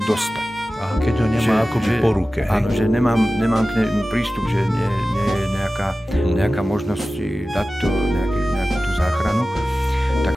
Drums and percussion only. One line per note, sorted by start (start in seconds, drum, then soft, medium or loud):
0.10 snare soft
0.10 hi-hat pedal soft
0.95 brush sweep soft
1.82 snare soft
1.82 hi-hat pedal soft
2.69 brush sweep soft
2.69 snare soft
3.56 snare soft
3.56 hi-hat pedal soft
4.41 brush sweep soft
5.27 snare soft
5.27 hi-hat pedal soft
6.13 brush sweep soft
6.99 snare soft
6.99 hi-hat pedal medium
7.84 brush sweep soft
7.84 snare soft
8.71 snare soft
8.71 hi-hat pedal soft
9.27 snare soft
9.55 brush sweep soft
9.55 snare soft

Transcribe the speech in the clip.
dostať, Aha, keď ho nemá že, akoby že, po ruke. Hej? Áno, že nemám, nemám k nemu prístup, že nie, nie je nejaká, uh-huh. nejaká možnosť dať to nejaký, nejakú tú záchranu, tak